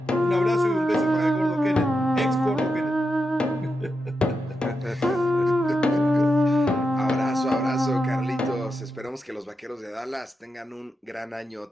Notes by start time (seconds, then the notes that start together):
Already playing: C3
0.09 F4, frame drum
0.74 D#4
0.94 frame drum
1.57 D4
1.75 C4, frame drum
2.18 frame drum
2.57 D#4, frame drum
3.40 frame drum
4.21 frame drum
4.62 frame drum
5.02 F4, frame drum
5.10 G4
5.15 F4
5.64 D#4
5.83 D4, frame drum
6.67 C4, frame drum
7.10 frame drum
7.52 frame drum
8.39 frame drum